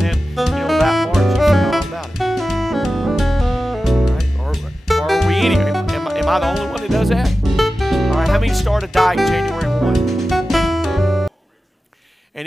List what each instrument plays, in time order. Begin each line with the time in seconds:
Already playing: upright bass F#2
0.00 ride
0.12 upright bass D2, ride
0.37 tenor saxophone B3
0.46 upright bass E2, hi-hat pedal, ride
0.52 tenor saxophone C#4
0.69 tenor saxophone D#4
0.80 upright bass A2, tenor saxophone E4, ride
1.06 tenor saxophone G3
1.13 upright bass G2, grand piano G3 C#4 F#4 B4 D5, snare, hi-hat pedal, ride
1.18 tenor saxophone B3
1.35 tenor saxophone D4, kick, ride
1.47 upright bass F#2, grand piano E3 A3 D4 G4 D5, ride
1.53 tenor saxophone C#4
1.69 tenor saxophone E4, muted upright bass stroke
1.80 upright bass E2, hi-hat pedal, ride
2.03 ride
2.14 upright bass A1, ride
2.20 tenor saxophone F#4
2.37 tenor saxophone E4, snare, ride
2.49 upright bass G1, hi-hat pedal, ride
2.70 grand piano E3 A3 D4 G4 B4, muted upright bass stroke
2.74 tenor saxophone C#4
2.83 upright bass F#1, tenor saxophone B3, ride
3.03 grand piano E3 A3 D4 G4 B4
3.07 tenor saxophone D4
3.17 upright bass E1, tenor saxophone C#4, hi-hat pedal, ride
3.39 tenor saxophone B3, kick, crash
3.50 upright bass A1
3.74 tenor saxophone A3
3.84 upright bass B1, grand piano F#3 B3 E4 A4 C#5, hi-hat pedal, ride
4.07 ride
4.19 upright bass C#2, ride
4.53 upright bass D2, hi-hat pedal, ride
4.74 muted upright bass stroke
4.87 upright bass E2, tenor saxophone A4, ride
5.09 tenor saxophone G4
5.21 upright bass F#2, hi-hat pedal, ride
5.41 grand piano F#3 B3 E4 A4 C#5, tenor saxophone E4, ride
5.54 upright bass G2, tenor saxophone D4, ride
5.74 tenor saxophone F#4
5.86 upright bass E2, tenor saxophone E4, hi-hat pedal, ride
6.07 tenor saxophone D4, ride
6.21 upright bass D2, ride
6.42 tenor saxophone C#4, kick
6.54 upright bass C#2, hi-hat pedal, ride
6.75 muted upright bass stroke, ride
6.88 upright bass B1, grand piano E3 A3 D4 G4 B4, snare
7.00 high tom
7.12 high tom
7.24 upright bass G1, snare, hi-hat pedal
7.43 grand piano D3 G3 C#4 F#4 A4, kick, crash
7.58 upright bass A1, tenor saxophone A4
7.79 tenor saxophone G4, kick, crash
7.90 upright bass B1, grand piano F#3 B3 E4 A4 C#5, hi-hat pedal
8.13 tenor saxophone E4, ride
8.26 upright bass G1, tenor saxophone D4, ride
8.47 tenor saxophone F#4, snare
8.59 upright bass B1, hi-hat pedal, ride
8.80 muted upright bass stroke, ride
8.94 upright bass A1, tenor saxophone A4, ride
9.13 grand piano E3 A3 D4 G4 B4, tenor saxophone G4
9.27 upright bass G1, hi-hat pedal, ride
9.48 tenor saxophone E4, ride
9.61 upright bass B1, tenor saxophone D4, ride
9.81 grand piano F#3 B3 E4 A4 C#5
9.86 tenor saxophone F#4
9.95 upright bass F#2, hi-hat pedal, ride
10.06 snare
10.18 snare
10.29 upright bass D2, tenor saxophone F#4, ride
10.40 upright bass A1
10.50 upright bass G1, tenor saxophone E4, snare, ride
10.62 upright bass E2, hi-hat pedal
10.84 tenor saxophone C#4, grand piano F#4 G4 B4 C#5 D5, ride
10.96 upright bass F#2, tenor saxophone D4